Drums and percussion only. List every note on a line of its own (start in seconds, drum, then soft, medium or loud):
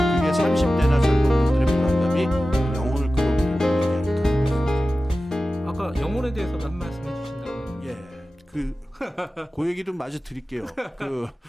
0.17 closed hi-hat soft
0.38 cross-stick medium
0.38 closed hi-hat soft
0.60 kick medium
0.60 closed hi-hat soft
0.82 kick medium
0.82 closed hi-hat medium
1.03 cross-stick medium
1.03 closed hi-hat soft
1.25 closed hi-hat soft
1.46 closed hi-hat soft
1.67 kick medium
1.67 cross-stick medium
1.67 closed hi-hat soft
1.88 closed hi-hat soft
2.10 closed hi-hat soft
2.31 kick soft
2.31 closed hi-hat soft
2.53 kick medium
2.53 cross-stick medium
2.53 closed hi-hat medium
2.74 closed hi-hat soft
2.96 closed hi-hat soft
3.17 kick medium
3.17 cross-stick medium
3.17 closed hi-hat soft
3.38 kick medium
3.38 closed hi-hat medium
3.60 closed hi-hat soft
3.81 cross-stick medium
3.81 closed hi-hat soft
4.03 kick soft
4.03 closed hi-hat soft
4.24 kick medium
4.24 closed hi-hat soft
4.46 cross-stick medium
4.46 closed hi-hat soft
4.68 closed hi-hat soft
4.88 kick soft
4.88 closed hi-hat soft
5.10 kick medium
5.10 cross-stick medium
5.10 closed hi-hat medium
5.31 closed hi-hat soft
5.53 closed hi-hat soft
5.74 kick soft
5.74 closed hi-hat soft
5.95 kick medium
5.95 cross-stick medium
5.95 closed hi-hat medium
6.17 closed hi-hat soft
6.38 closed hi-hat soft
6.60 kick soft
6.60 cross-stick medium
6.60 closed hi-hat soft
6.81 kick medium
6.81 closed hi-hat medium
7.03 closed hi-hat soft
7.24 cross-stick medium
7.24 closed hi-hat soft
7.45 kick soft
7.45 closed hi-hat soft
7.66 kick medium
7.66 closed hi-hat soft
7.88 cross-stick medium
7.88 closed hi-hat soft
8.09 closed hi-hat soft
8.31 kick soft
8.31 closed hi-hat soft
8.53 kick soft
8.53 cross-stick medium
8.53 closed hi-hat soft
8.74 closed hi-hat soft
8.96 closed hi-hat soft
9.17 kick soft
9.17 closed hi-hat soft
9.39 kick medium
9.39 cross-stick soft
9.39 closed hi-hat medium
9.61 closed hi-hat soft
9.83 closed hi-hat soft
10.04 kick soft
10.04 cross-stick soft
10.04 closed hi-hat soft